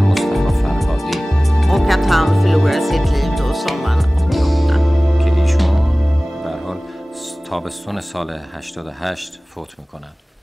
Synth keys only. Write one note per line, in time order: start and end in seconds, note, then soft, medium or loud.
0.00 0.12 G3 medium
0.00 0.13 A#3 medium
0.00 0.13 D4 medium
0.00 0.14 F4 medium
0.00 0.15 A4 loud
0.13 1.71 G3 medium
0.13 1.72 A#3 medium
0.13 1.73 D4 medium
0.19 1.74 F4 medium
0.19 1.75 A#4 medium
1.73 2.67 G3 medium
1.73 2.68 A#3 medium
1.73 2.69 D4 medium
1.78 2.70 F4 medium
1.78 2.70 A4 loud
2.68 4.26 G3 medium
2.68 4.27 A#3 medium
2.68 4.28 D4 medium
2.73 4.29 F4 medium
2.73 4.30 A#4 medium
4.27 7.55 F3 medium
4.27 7.58 C4 medium
4.32 7.60 D4 medium
4.32 7.63 E4 medium
4.37 7.65 A4 medium